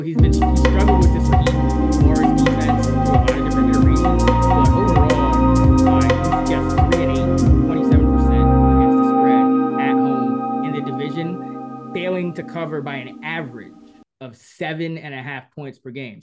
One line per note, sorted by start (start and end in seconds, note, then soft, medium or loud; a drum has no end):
0.15 1.99 C2 medium
0.15 1.74 A#3 medium
0.15 1.75 D4 medium
0.15 7.47 C5 medium
0.15 7.42 C5 medium
0.15 1.98 A#5 medium
0.15 7.42 D#6 medium
0.19 7.47 C4 medium
0.19 1.76 D#4 medium
0.19 1.78 G4 loud
0.19 3.79 G5 medium
0.19 kick loud
0.33 shaker soft
0.42 low woodblock soft
0.57 shaker medium
0.65 cross-stick loud
0.80 shaker soft
0.88 low woodblock medium
1.02 kick loud
1.02 shaker medium
1.25 shaker soft
1.32 kick loud
1.32 low woodblock medium
1.47 cross-stick medium
1.47 shaker medium
1.70 shaker soft
1.76 1.96 A#3 medium
1.76 1.98 D4 medium
1.76 1.99 D#4 medium
1.80 1.99 F4 medium
1.92 shaker medium
1.97 3.81 G#1 medium
1.97 3.56 A#3 loud
1.97 3.57 C4 medium
1.97 kick loud
2.02 3.58 D#4 medium
2.02 3.60 G4 loud
2.16 shaker soft
2.23 low woodblock medium
2.38 shaker medium
2.46 cross-stick loud
2.61 shaker soft
2.69 low woodblock medium
2.83 shaker medium
3.05 shaker soft
3.14 kick loud
3.14 low woodblock medium
3.28 cross-stick loud
3.28 shaker medium
3.51 shaker soft
3.58 3.79 A#3 medium
3.58 3.79 C4 medium
3.58 3.80 D#4 medium
3.58 3.81 F4 medium
3.74 shaker medium
3.78 5.37 G#3 medium
3.78 5.38 C4 medium
3.78 5.62 A#5 medium
3.82 5.62 A#1 medium
3.82 5.40 D#4 medium
3.82 5.41 F4 loud
3.82 kick loud
3.96 shaker soft
4.05 low woodblock soft
4.19 shaker medium
4.28 cross-stick loud
4.42 shaker soft
4.50 low woodblock medium
4.65 kick loud
4.65 shaker medium
4.88 shaker soft
4.96 kick loud
4.96 low woodblock medium
5.10 cross-stick loud
5.10 shaker medium
5.33 shaker soft
5.39 5.59 G#3 medium
5.39 5.61 C4 medium
5.39 5.62 D#4 medium
5.43 5.63 F4 medium
5.56 shaker medium
5.60 7.19 G#3 loud
5.60 7.20 C4 medium
5.60 7.44 F5 medium
5.64 7.44 F1 medium
5.64 7.22 D#4 medium
5.64 7.23 G4 loud
5.64 kick loud
5.78 shaker soft
5.86 low woodblock soft
6.01 shaker medium
6.10 cross-stick loud
6.24 shaker soft
6.32 low woodblock medium
6.46 shaker medium
6.70 shaker soft
6.78 kick loud
6.78 low woodblock medium
6.92 cross-stick loud
6.92 shaker medium
7.15 shaker soft
7.22 7.43 G#3 medium
7.22 7.44 C4 medium
7.22 7.44 D#4 medium
7.22 7.45 F4 medium
7.38 7.58 A#3 medium
7.38 shaker medium
7.45 7.61 C2 loud
7.45 11.86 C4 medium
7.45 7.60 D4 medium
7.45 7.62 D#4 medium
7.45 11.86 A#4 medium
7.45 11.86 G5 medium
7.45 11.86 D#6 medium
7.45 kick loud
7.53 7.65 G4 medium
7.86 12.25 A#3 medium
7.90 8.78 C2 medium
7.90 12.29 D4 medium
7.90 12.33 D#4 medium
7.90 kick loud
7.98 12.38 G4 medium